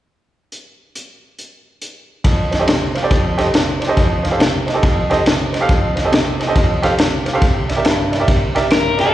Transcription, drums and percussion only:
0.52 closed hi-hat soft
0.95 closed hi-hat medium
1.39 closed hi-hat soft
1.82 closed hi-hat medium
2.24 kick medium
2.24 snare soft
2.24 ride medium
2.52 snare soft
2.52 ride soft
2.68 snare loud
2.68 ride medium
2.95 snare soft
2.95 ride soft
3.11 kick medium
3.11 snare soft
3.11 ride medium
3.38 snare soft
3.38 ride medium
3.54 snare loud
3.54 ride medium
3.82 snare soft
3.82 ride medium
3.97 kick medium
3.97 snare soft
3.97 ride medium
4.25 snare soft
4.25 ride soft
4.40 snare medium
4.40 ride medium
4.68 snare soft
4.68 ride soft
4.83 kick medium
4.83 snare soft
4.83 ride medium
5.11 snare soft
5.11 ride soft
5.26 snare loud
5.26 ride medium
5.54 snare soft
5.54 ride medium
5.69 kick loud
5.69 snare soft
5.69 ride medium
5.97 snare soft
5.97 ride soft
6.13 snare loud
6.13 ride medium
6.40 snare soft
6.40 ride medium
6.56 kick loud
6.56 snare soft
6.56 ride medium
6.83 snare soft
6.83 ride medium
6.98 snare loud
6.98 ride medium
7.26 snare soft
7.26 ride medium
7.42 kick loud
7.42 snare soft
7.42 ride medium
7.69 snare soft
7.69 ride medium
7.85 snare loud
7.85 ride medium
8.13 snare soft
8.13 ride soft
8.28 kick medium
8.28 snare soft
8.28 ride medium
8.56 snare soft
8.56 ride medium
8.70 snare loud
8.70 ride medium
8.99 snare soft
8.99 ride medium

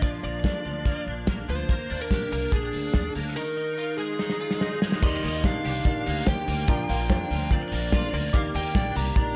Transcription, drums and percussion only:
0.02 kick loud
0.02 closed hi-hat medium
0.44 kick loud
0.44 snare loud
0.44 closed hi-hat medium
0.85 kick medium
0.85 closed hi-hat medium
1.27 kick loud
1.27 snare loud
1.27 closed hi-hat medium
1.69 kick loud
1.69 closed hi-hat medium
1.90 open hi-hat medium
2.11 kick loud
2.11 snare medium
2.11 closed hi-hat medium
2.32 open hi-hat medium
2.52 kick medium
2.52 closed hi-hat medium
2.73 open hi-hat medium
2.93 kick loud
2.93 snare loud
2.93 closed hi-hat medium
3.15 open hi-hat medium
4.19 snare soft
4.30 snare medium
4.51 snare medium
4.61 snare medium
4.82 snare loud
4.92 snare medium
5.03 kick loud
5.03 crash loud
5.24 open hi-hat medium
5.44 kick loud
5.44 snare loud
5.44 closed hi-hat medium
5.65 open hi-hat medium
5.85 kick loud
5.85 closed hi-hat medium
6.06 open hi-hat medium
6.26 kick loud
6.26 snare loud
6.26 closed hi-hat medium
6.48 open hi-hat medium
6.68 kick loud
6.68 closed hi-hat medium
6.89 open hi-hat medium
7.10 kick loud
7.10 snare loud
7.10 closed hi-hat medium
7.31 open hi-hat medium
7.51 kick loud
7.51 closed hi-hat medium
7.72 open hi-hat medium
7.92 kick loud
7.92 snare loud
7.92 closed hi-hat medium
8.13 open hi-hat medium
8.34 kick loud
8.34 closed hi-hat medium
8.55 open hi-hat medium
8.75 kick loud
8.75 snare loud
8.75 closed hi-hat medium
8.96 open hi-hat medium
9.16 kick loud
9.16 closed hi-hat medium

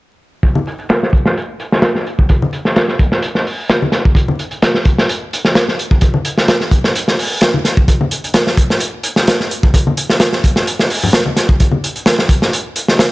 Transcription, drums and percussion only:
0.43 kick medium
0.43 closed hi-hat medium
0.55 high conga medium
0.67 closed hi-hat medium
0.79 closed hi-hat soft
0.89 snare loud
0.89 closed hi-hat medium
1.03 snare soft
1.13 kick medium
1.13 closed hi-hat medium
1.26 snare medium
1.37 closed hi-hat medium
1.60 closed hi-hat medium
1.72 snare soft
1.82 snare loud
1.82 closed hi-hat medium
1.95 snare soft
2.07 closed hi-hat medium
2.19 kick medium
2.29 kick loud
2.29 closed hi-hat medium
2.42 high conga medium
2.53 closed hi-hat medium
2.65 snare soft
2.76 snare loud
2.76 closed hi-hat medium
2.88 snare soft
2.99 kick medium
2.99 closed hi-hat medium
3.12 snare soft
3.22 closed hi-hat medium
3.35 snare soft
3.47 open hi-hat medium
3.69 snare loud
3.69 closed hi-hat medium
3.82 high conga medium
3.92 snare soft
3.92 closed hi-hat medium
4.05 kick medium
4.15 kick loud
4.15 closed hi-hat medium
4.28 high conga medium
4.39 closed hi-hat medium
4.51 closed hi-hat soft
4.62 snare loud
4.62 closed hi-hat medium
4.75 snare soft
4.85 kick medium
4.85 closed hi-hat medium
4.98 snare medium
5.09 closed hi-hat medium
5.33 closed hi-hat medium
5.45 snare soft
5.55 snare loud
5.55 closed hi-hat medium
5.68 snare soft
5.79 closed hi-hat medium
5.91 kick medium
6.01 kick loud
6.01 closed hi-hat medium
6.14 high conga medium
6.25 closed hi-hat medium
6.38 snare soft
6.48 snare loud
6.48 closed hi-hat medium
6.61 snare soft
6.71 kick medium
6.71 closed hi-hat medium
6.84 snare medium
6.95 closed hi-hat medium
7.08 snare soft
7.19 open hi-hat medium
7.41 snare loud
7.41 closed hi-hat medium
7.54 high conga medium
7.65 snare soft
7.65 closed hi-hat medium
7.77 kick medium
7.88 kick loud
7.88 closed hi-hat medium
8.01 high conga medium
8.11 closed hi-hat medium
8.24 closed hi-hat soft
8.34 snare loud
8.34 closed hi-hat medium
8.47 snare soft
8.57 kick medium
8.57 closed hi-hat medium
8.70 snare soft
8.80 closed hi-hat medium
9.03 closed hi-hat medium
9.16 snare soft
9.27 snare loud
9.27 closed hi-hat medium
9.40 snare soft
9.51 closed hi-hat medium
9.63 kick medium
9.74 kick loud
9.74 closed hi-hat medium
9.87 high conga medium
9.97 closed hi-hat medium
10.10 snare soft
10.20 snare loud
10.20 closed hi-hat medium
10.33 snare soft
10.44 kick medium
10.44 closed hi-hat medium
10.56 snare soft
10.67 closed hi-hat medium
10.79 snare soft
10.90 open hi-hat medium
11.03 low conga medium
11.13 snare loud
11.13 closed hi-hat medium
11.26 high conga medium
11.37 snare soft
11.37 closed hi-hat medium
11.49 kick medium
11.60 kick loud
11.60 closed hi-hat medium
11.72 high conga medium
11.84 closed hi-hat medium
11.96 closed hi-hat soft
12.06 snare loud
12.06 closed hi-hat medium
12.19 snare medium
12.29 kick medium
12.29 closed hi-hat medium
12.42 snare soft
12.53 closed hi-hat medium
12.76 closed hi-hat medium
12.88 snare soft
12.99 snare loud
12.99 closed hi-hat medium

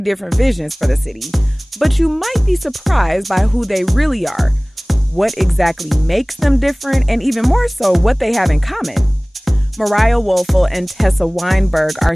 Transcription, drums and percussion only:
0.32 kick loud
0.32 cabasa soft
0.71 cabasa soft
0.83 kick loud
0.83 cabasa soft
1.22 cabasa soft
1.34 kick loud
1.34 cabasa soft
1.59 cabasa soft
1.72 cabasa soft
1.85 kick loud
1.85 cabasa medium
2.23 cabasa soft
2.36 kick loud
2.36 cabasa soft
2.61 cabasa soft
2.74 cabasa soft
2.86 kick loud
2.86 cabasa soft
3.25 cabasa soft
3.37 kick loud
3.37 cabasa soft
3.63 cabasa soft
3.76 cabasa soft
3.88 kick loud
3.88 cabasa soft
4.27 cabasa soft
4.39 kick loud
4.39 cabasa medium
4.78 cabasa soft
4.90 kick loud
4.90 cabasa soft
5.28 cabasa soft
5.41 kick loud
5.41 cabasa medium
5.66 cabasa soft
5.79 cabasa soft
5.92 kick loud
5.92 cabasa medium
6.30 cabasa soft
6.42 kick loud
6.42 cabasa soft
6.68 cabasa soft
6.81 cabasa soft
6.93 kick loud
6.93 cabasa soft
7.32 cabasa soft
7.44 kick loud
7.44 cabasa soft
7.70 cabasa soft
7.83 cabasa soft
7.95 kick loud
7.95 cabasa soft
8.34 cabasa soft
8.46 kick loud
8.46 cabasa soft
8.84 cabasa soft
8.97 kick loud
8.97 cabasa soft
9.35 cabasa soft
9.47 kick loud
9.47 cabasa soft
9.73 cabasa soft
9.86 cabasa soft
9.98 kick loud
9.98 cabasa soft
10.37 cabasa soft
10.49 kick loud
10.49 cabasa soft
10.75 cabasa soft
10.88 cabasa soft
11.00 kick loud
11.00 cabasa soft
11.39 cabasa soft
11.51 kick loud
11.51 cabasa soft
11.76 cabasa soft
11.89 cabasa soft
12.02 kick medium
12.02 cabasa soft

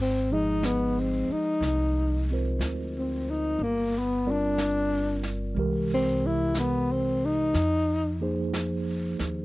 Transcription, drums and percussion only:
0.63 brush sweep soft
0.63 snare soft
0.63 hi-hat pedal medium
1.62 brush sweep soft
1.62 snare soft
2.61 brush sweep soft
2.61 snare soft
2.61 hi-hat pedal soft
3.59 brush sweep soft
4.58 brush sweep soft
4.58 snare soft
4.58 hi-hat pedal medium
5.23 snare soft
5.56 brush sweep soft
6.54 brush sweep soft
6.54 snare soft
6.54 hi-hat pedal medium
7.54 brush sweep soft
7.54 snare soft
8.53 brush sweep soft
8.53 snare soft
8.53 hi-hat pedal soft
9.19 snare soft

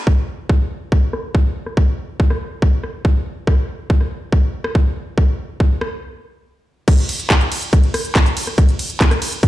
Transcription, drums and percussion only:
0.07 kick loud
0.49 kick loud
0.49 cross-stick soft
0.92 kick loud
1.13 cross-stick medium
1.35 kick loud
1.66 cross-stick soft
1.77 kick loud
2.20 kick loud
2.30 cross-stick medium
2.62 kick loud
2.84 cross-stick soft
3.05 kick loud
3.47 kick loud
3.47 cross-stick medium
3.90 kick loud
4.01 cross-stick soft
4.32 kick loud
4.64 cross-stick medium
4.75 kick loud
5.18 kick loud
5.18 cross-stick soft
5.60 kick loud
5.81 cross-stick medium
6.88 kick loud
6.88 closed hi-hat loud
6.88 crash loud
6.98 closed hi-hat medium
7.09 open hi-hat loud
7.09 ride medium
7.20 closed hi-hat medium
7.30 kick loud
7.30 cross-stick soft
7.30 clap loud
7.30 closed hi-hat loud
7.41 closed hi-hat medium
7.52 open hi-hat loud
7.52 ride medium
7.62 closed hi-hat medium
7.73 kick loud
7.73 closed hi-hat loud
7.83 closed hi-hat medium
7.94 cross-stick medium
7.94 open hi-hat loud
7.94 ride medium
8.05 closed hi-hat medium
8.15 kick loud
8.15 clap loud
8.15 closed hi-hat loud
8.26 closed hi-hat medium
8.37 open hi-hat loud
8.37 ride medium
8.47 cross-stick soft
8.47 closed hi-hat medium
8.58 kick loud
8.58 closed hi-hat loud
8.69 closed hi-hat medium
8.79 open hi-hat loud
8.79 ride medium
8.90 closed hi-hat medium
9.01 kick loud
9.01 clap loud
9.01 closed hi-hat medium
9.11 cross-stick medium
9.11 closed hi-hat medium
9.22 open hi-hat loud
9.22 ride medium
9.32 closed hi-hat medium
9.43 kick loud
9.43 closed hi-hat loud

